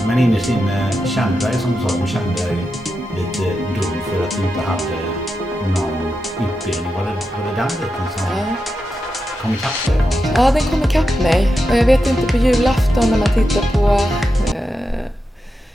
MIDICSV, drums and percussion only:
0, 0, Header, 1, 3, 480
1, 0, Start_track
1, 0, Key_signature, -4, "minor"
1, 0, Tempo, 483871
1, 193, Time_signature, 4, 2, 24, 8
1, 14404, End_track
2, 0, Start_track
2, 0, Title_t, "Shekere"
2, 9791, Note_on_c, 9, 82, 40
2, 9891, Note_off_c, 9, 82, 0
2, 10028, Note_on_c, 9, 82, 101
2, 10127, Note_off_c, 9, 82, 0
2, 10154, Note_on_c, 9, 82, 50
2, 10253, Note_off_c, 9, 82, 0
2, 10510, Note_on_c, 9, 82, 89
2, 10609, Note_off_c, 9, 82, 0
2, 10640, Note_on_c, 9, 82, 52
2, 10739, Note_off_c, 9, 82, 0
2, 10754, Note_on_c, 9, 82, 37
2, 10853, Note_off_c, 9, 82, 0
2, 10991, Note_on_c, 9, 82, 93
2, 11090, Note_off_c, 9, 82, 0
2, 11110, Note_on_c, 9, 82, 57
2, 11210, Note_off_c, 9, 82, 0
2, 11226, Note_on_c, 9, 82, 42
2, 11325, Note_off_c, 9, 82, 0
2, 11475, Note_on_c, 9, 82, 89
2, 11575, Note_off_c, 9, 82, 0
2, 11596, Note_on_c, 9, 82, 51
2, 11695, Note_off_c, 9, 82, 0
2, 11720, Note_on_c, 9, 82, 42
2, 11819, Note_off_c, 9, 82, 0
2, 11954, Note_on_c, 9, 82, 87
2, 12053, Note_off_c, 9, 82, 0
2, 12074, Note_on_c, 9, 82, 51
2, 12173, Note_off_c, 9, 82, 0
2, 12196, Note_on_c, 9, 82, 41
2, 12296, Note_off_c, 9, 82, 0
2, 12434, Note_on_c, 9, 82, 93
2, 12534, Note_off_c, 9, 82, 0
2, 12552, Note_on_c, 9, 82, 59
2, 12651, Note_off_c, 9, 82, 0
2, 12662, Note_on_c, 9, 82, 38
2, 12761, Note_off_c, 9, 82, 0
2, 12907, Note_on_c, 9, 82, 92
2, 13006, Note_off_c, 9, 82, 0
2, 13029, Note_on_c, 9, 82, 51
2, 13128, Note_off_c, 9, 82, 0
2, 13155, Note_on_c, 9, 82, 40
2, 13255, Note_off_c, 9, 82, 0
2, 13389, Note_on_c, 9, 82, 97
2, 13488, Note_off_c, 9, 82, 0
2, 13514, Note_on_c, 9, 82, 51
2, 13613, Note_off_c, 9, 82, 0
2, 13631, Note_on_c, 9, 82, 45
2, 13730, Note_off_c, 9, 82, 0
2, 13877, Note_on_c, 9, 82, 99
2, 13977, Note_off_c, 9, 82, 0
2, 13997, Note_on_c, 9, 82, 52
2, 14097, Note_off_c, 9, 82, 0
2, 14111, Note_on_c, 9, 82, 38
2, 14210, Note_off_c, 9, 82, 0
2, 14352, Note_on_c, 9, 82, 99
2, 14404, Note_off_c, 9, 82, 0
2, 14404, End_track
3, 0, Start_track
3, 0, Title_t, "Drums"
3, 193, Note_on_c, 9, 45, 71
3, 292, Note_off_c, 9, 45, 0
3, 433, Note_on_c, 9, 46, 103
3, 532, Note_off_c, 9, 46, 0
3, 554, Note_on_c, 9, 45, 83
3, 654, Note_off_c, 9, 45, 0
3, 913, Note_on_c, 9, 46, 109
3, 1012, Note_off_c, 9, 46, 0
3, 1035, Note_on_c, 9, 45, 76
3, 1134, Note_off_c, 9, 45, 0
3, 1393, Note_on_c, 9, 46, 104
3, 1492, Note_off_c, 9, 46, 0
3, 1514, Note_on_c, 9, 46, 59
3, 1614, Note_off_c, 9, 46, 0
3, 1873, Note_on_c, 9, 46, 108
3, 1972, Note_off_c, 9, 46, 0
3, 2113, Note_on_c, 9, 45, 71
3, 2113, Note_on_c, 9, 47, 46
3, 2212, Note_off_c, 9, 45, 0
3, 2212, Note_off_c, 9, 47, 0
3, 2353, Note_on_c, 9, 46, 101
3, 2452, Note_off_c, 9, 46, 0
3, 2474, Note_on_c, 9, 45, 86
3, 2574, Note_off_c, 9, 45, 0
3, 2593, Note_on_c, 9, 47, 50
3, 2692, Note_off_c, 9, 47, 0
3, 2714, Note_on_c, 9, 46, 59
3, 2814, Note_off_c, 9, 46, 0
3, 2833, Note_on_c, 9, 46, 108
3, 2932, Note_off_c, 9, 46, 0
3, 3072, Note_on_c, 9, 47, 50
3, 3171, Note_off_c, 9, 47, 0
3, 3312, Note_on_c, 9, 46, 103
3, 3411, Note_off_c, 9, 46, 0
3, 3552, Note_on_c, 9, 47, 55
3, 3651, Note_off_c, 9, 47, 0
3, 3792, Note_on_c, 9, 46, 104
3, 3892, Note_off_c, 9, 46, 0
3, 4032, Note_on_c, 9, 45, 76
3, 4032, Note_on_c, 9, 47, 57
3, 4131, Note_off_c, 9, 45, 0
3, 4131, Note_off_c, 9, 47, 0
3, 4272, Note_on_c, 9, 46, 97
3, 4371, Note_off_c, 9, 46, 0
3, 4393, Note_on_c, 9, 45, 90
3, 4493, Note_off_c, 9, 45, 0
3, 4512, Note_on_c, 9, 47, 62
3, 4611, Note_off_c, 9, 47, 0
3, 4752, Note_on_c, 9, 46, 105
3, 4852, Note_off_c, 9, 46, 0
3, 4874, Note_on_c, 9, 45, 81
3, 4974, Note_off_c, 9, 45, 0
3, 4992, Note_on_c, 9, 47, 65
3, 5092, Note_off_c, 9, 47, 0
3, 5232, Note_on_c, 9, 46, 93
3, 5331, Note_off_c, 9, 46, 0
3, 5472, Note_on_c, 9, 47, 71
3, 5571, Note_off_c, 9, 47, 0
3, 5712, Note_on_c, 9, 46, 103
3, 5812, Note_off_c, 9, 46, 0
3, 5952, Note_on_c, 9, 45, 78
3, 5952, Note_on_c, 9, 47, 74
3, 6051, Note_off_c, 9, 45, 0
3, 6051, Note_off_c, 9, 47, 0
3, 6193, Note_on_c, 9, 46, 96
3, 6193, Note_on_c, 9, 47, 73
3, 6292, Note_off_c, 9, 46, 0
3, 6292, Note_off_c, 9, 47, 0
3, 6314, Note_on_c, 9, 45, 94
3, 6414, Note_off_c, 9, 45, 0
3, 6433, Note_on_c, 9, 47, 78
3, 6532, Note_off_c, 9, 47, 0
3, 6555, Note_on_c, 9, 46, 56
3, 6654, Note_off_c, 9, 46, 0
3, 6673, Note_on_c, 9, 46, 104
3, 6673, Note_on_c, 9, 47, 84
3, 6772, Note_off_c, 9, 46, 0
3, 6772, Note_off_c, 9, 47, 0
3, 6913, Note_on_c, 9, 47, 81
3, 7012, Note_off_c, 9, 47, 0
3, 7152, Note_on_c, 9, 46, 100
3, 7152, Note_on_c, 9, 47, 83
3, 7252, Note_off_c, 9, 46, 0
3, 7252, Note_off_c, 9, 47, 0
3, 7393, Note_on_c, 9, 47, 90
3, 7492, Note_off_c, 9, 47, 0
3, 7633, Note_on_c, 9, 46, 101
3, 7633, Note_on_c, 9, 47, 90
3, 7732, Note_off_c, 9, 46, 0
3, 7732, Note_off_c, 9, 47, 0
3, 7873, Note_on_c, 9, 45, 84
3, 7873, Note_on_c, 9, 47, 86
3, 7972, Note_off_c, 9, 45, 0
3, 7972, Note_off_c, 9, 47, 0
3, 7994, Note_on_c, 9, 47, 84
3, 8093, Note_off_c, 9, 47, 0
3, 8112, Note_on_c, 9, 46, 101
3, 8112, Note_on_c, 9, 47, 91
3, 8212, Note_off_c, 9, 46, 0
3, 8212, Note_off_c, 9, 47, 0
3, 8234, Note_on_c, 9, 45, 98
3, 8234, Note_on_c, 9, 47, 81
3, 8333, Note_off_c, 9, 45, 0
3, 8333, Note_off_c, 9, 47, 0
3, 8353, Note_on_c, 9, 47, 95
3, 8452, Note_off_c, 9, 47, 0
3, 8474, Note_on_c, 9, 47, 85
3, 8574, Note_off_c, 9, 47, 0
3, 8593, Note_on_c, 9, 46, 104
3, 8593, Note_on_c, 9, 47, 100
3, 8692, Note_off_c, 9, 46, 0
3, 8692, Note_off_c, 9, 47, 0
3, 8715, Note_on_c, 9, 45, 87
3, 8715, Note_on_c, 9, 47, 87
3, 8814, Note_off_c, 9, 45, 0
3, 8814, Note_off_c, 9, 47, 0
3, 8833, Note_on_c, 9, 47, 98
3, 8894, Note_off_c, 9, 47, 0
3, 8894, Note_on_c, 9, 47, 90
3, 8955, Note_off_c, 9, 47, 0
3, 8955, Note_on_c, 9, 47, 91
3, 9014, Note_off_c, 9, 47, 0
3, 9014, Note_on_c, 9, 47, 87
3, 9073, Note_off_c, 9, 47, 0
3, 9073, Note_on_c, 9, 46, 104
3, 9073, Note_on_c, 9, 47, 103
3, 9134, Note_off_c, 9, 47, 0
3, 9134, Note_on_c, 9, 47, 90
3, 9172, Note_off_c, 9, 46, 0
3, 9195, Note_off_c, 9, 47, 0
3, 9195, Note_on_c, 9, 46, 59
3, 9195, Note_on_c, 9, 47, 92
3, 9254, Note_off_c, 9, 47, 0
3, 9254, Note_on_c, 9, 47, 91
3, 9294, Note_off_c, 9, 46, 0
3, 9353, Note_off_c, 9, 47, 0
3, 9554, Note_on_c, 9, 38, 84
3, 9653, Note_off_c, 9, 38, 0
3, 9675, Note_on_c, 9, 38, 100
3, 9774, Note_off_c, 9, 38, 0
3, 9792, Note_on_c, 9, 42, 89
3, 9793, Note_on_c, 9, 36, 116
3, 9793, Note_on_c, 9, 45, 82
3, 9892, Note_off_c, 9, 36, 0
3, 9892, Note_off_c, 9, 42, 0
3, 9892, Note_off_c, 9, 45, 0
3, 9915, Note_on_c, 9, 37, 52
3, 10014, Note_off_c, 9, 37, 0
3, 10033, Note_on_c, 9, 42, 70
3, 10033, Note_on_c, 9, 46, 105
3, 10132, Note_off_c, 9, 42, 0
3, 10133, Note_off_c, 9, 46, 0
3, 10155, Note_on_c, 9, 45, 99
3, 10254, Note_off_c, 9, 45, 0
3, 10273, Note_on_c, 9, 26, 127
3, 10273, Note_on_c, 9, 36, 117
3, 10273, Note_on_c, 9, 38, 119
3, 10273, Note_on_c, 9, 42, 86
3, 10372, Note_off_c, 9, 26, 0
3, 10372, Note_off_c, 9, 36, 0
3, 10372, Note_off_c, 9, 38, 0
3, 10372, Note_off_c, 9, 42, 0
3, 10394, Note_on_c, 9, 38, 54
3, 10395, Note_on_c, 9, 46, 58
3, 10494, Note_off_c, 9, 38, 0
3, 10495, Note_off_c, 9, 46, 0
3, 10513, Note_on_c, 9, 42, 67
3, 10513, Note_on_c, 9, 46, 110
3, 10612, Note_off_c, 9, 42, 0
3, 10613, Note_off_c, 9, 46, 0
3, 10753, Note_on_c, 9, 36, 120
3, 10753, Note_on_c, 9, 37, 53
3, 10753, Note_on_c, 9, 42, 86
3, 10852, Note_off_c, 9, 36, 0
3, 10852, Note_off_c, 9, 37, 0
3, 10852, Note_off_c, 9, 42, 0
3, 10875, Note_on_c, 9, 38, 48
3, 10974, Note_off_c, 9, 38, 0
3, 10993, Note_on_c, 9, 26, 64
3, 10993, Note_on_c, 9, 42, 67
3, 10993, Note_on_c, 9, 46, 101
3, 11092, Note_off_c, 9, 26, 0
3, 11092, Note_off_c, 9, 42, 0
3, 11092, Note_off_c, 9, 46, 0
3, 11233, Note_on_c, 9, 26, 124
3, 11233, Note_on_c, 9, 36, 121
3, 11233, Note_on_c, 9, 38, 115
3, 11233, Note_on_c, 9, 42, 87
3, 11332, Note_off_c, 9, 26, 0
3, 11332, Note_off_c, 9, 36, 0
3, 11332, Note_off_c, 9, 38, 0
3, 11332, Note_off_c, 9, 42, 0
3, 11355, Note_on_c, 9, 38, 49
3, 11454, Note_off_c, 9, 38, 0
3, 11473, Note_on_c, 9, 42, 72
3, 11473, Note_on_c, 9, 46, 105
3, 11572, Note_off_c, 9, 42, 0
3, 11572, Note_off_c, 9, 46, 0
3, 11595, Note_on_c, 9, 37, 51
3, 11595, Note_on_c, 9, 38, 51
3, 11694, Note_off_c, 9, 37, 0
3, 11694, Note_off_c, 9, 38, 0
3, 11713, Note_on_c, 9, 36, 125
3, 11713, Note_on_c, 9, 42, 88
3, 11713, Note_on_c, 9, 45, 81
3, 11812, Note_off_c, 9, 36, 0
3, 11812, Note_off_c, 9, 42, 0
3, 11812, Note_off_c, 9, 45, 0
3, 11835, Note_on_c, 9, 38, 60
3, 11934, Note_off_c, 9, 38, 0
3, 11953, Note_on_c, 9, 38, 56
3, 11953, Note_on_c, 9, 46, 104
3, 12052, Note_off_c, 9, 38, 0
3, 12052, Note_off_c, 9, 46, 0
3, 12075, Note_on_c, 9, 45, 92
3, 12174, Note_off_c, 9, 45, 0
3, 12192, Note_on_c, 9, 38, 118
3, 12192, Note_on_c, 9, 42, 88
3, 12193, Note_on_c, 9, 26, 120
3, 12193, Note_on_c, 9, 36, 118
3, 12292, Note_off_c, 9, 26, 0
3, 12292, Note_off_c, 9, 36, 0
3, 12292, Note_off_c, 9, 38, 0
3, 12292, Note_off_c, 9, 42, 0
3, 12314, Note_on_c, 9, 42, 44
3, 12413, Note_off_c, 9, 42, 0
3, 12432, Note_on_c, 9, 37, 51
3, 12432, Note_on_c, 9, 42, 68
3, 12432, Note_on_c, 9, 46, 108
3, 12531, Note_off_c, 9, 37, 0
3, 12531, Note_off_c, 9, 42, 0
3, 12531, Note_off_c, 9, 46, 0
3, 12554, Note_on_c, 9, 38, 41
3, 12554, Note_on_c, 9, 45, 82
3, 12653, Note_off_c, 9, 38, 0
3, 12653, Note_off_c, 9, 45, 0
3, 12672, Note_on_c, 9, 42, 91
3, 12673, Note_on_c, 9, 36, 124
3, 12771, Note_off_c, 9, 42, 0
3, 12772, Note_off_c, 9, 36, 0
3, 12794, Note_on_c, 9, 42, 44
3, 12893, Note_off_c, 9, 42, 0
3, 12913, Note_on_c, 9, 38, 54
3, 12913, Note_on_c, 9, 42, 65
3, 12913, Note_on_c, 9, 46, 108
3, 13012, Note_off_c, 9, 38, 0
3, 13012, Note_off_c, 9, 42, 0
3, 13012, Note_off_c, 9, 46, 0
3, 13034, Note_on_c, 9, 38, 54
3, 13134, Note_off_c, 9, 38, 0
3, 13152, Note_on_c, 9, 26, 121
3, 13152, Note_on_c, 9, 38, 112
3, 13152, Note_on_c, 9, 42, 84
3, 13153, Note_on_c, 9, 36, 127
3, 13251, Note_off_c, 9, 38, 0
3, 13251, Note_off_c, 9, 42, 0
3, 13252, Note_off_c, 9, 26, 0
3, 13252, Note_off_c, 9, 36, 0
3, 13274, Note_on_c, 9, 37, 50
3, 13275, Note_on_c, 9, 38, 56
3, 13374, Note_off_c, 9, 37, 0
3, 13374, Note_off_c, 9, 38, 0
3, 13392, Note_on_c, 9, 46, 110
3, 13393, Note_on_c, 9, 42, 70
3, 13492, Note_off_c, 9, 42, 0
3, 13492, Note_off_c, 9, 46, 0
3, 13515, Note_on_c, 9, 38, 58
3, 13614, Note_off_c, 9, 38, 0
3, 13633, Note_on_c, 9, 36, 126
3, 13633, Note_on_c, 9, 42, 87
3, 13633, Note_on_c, 9, 45, 74
3, 13732, Note_off_c, 9, 36, 0
3, 13732, Note_off_c, 9, 42, 0
3, 13732, Note_off_c, 9, 45, 0
3, 13873, Note_on_c, 9, 42, 70
3, 13873, Note_on_c, 9, 46, 107
3, 13972, Note_off_c, 9, 42, 0
3, 13972, Note_off_c, 9, 46, 0
3, 13995, Note_on_c, 9, 45, 92
3, 14094, Note_off_c, 9, 45, 0
3, 14112, Note_on_c, 9, 26, 120
3, 14112, Note_on_c, 9, 37, 50
3, 14113, Note_on_c, 9, 36, 125
3, 14113, Note_on_c, 9, 38, 113
3, 14113, Note_on_c, 9, 42, 90
3, 14212, Note_off_c, 9, 26, 0
3, 14212, Note_off_c, 9, 36, 0
3, 14212, Note_off_c, 9, 37, 0
3, 14212, Note_off_c, 9, 38, 0
3, 14212, Note_off_c, 9, 42, 0
3, 14234, Note_on_c, 9, 46, 66
3, 14235, Note_on_c, 9, 38, 53
3, 14334, Note_off_c, 9, 38, 0
3, 14334, Note_off_c, 9, 46, 0
3, 14353, Note_on_c, 9, 46, 116
3, 14354, Note_on_c, 9, 42, 71
3, 14404, Note_off_c, 9, 42, 0
3, 14404, Note_off_c, 9, 46, 0
3, 14404, End_track
0, 0, End_of_file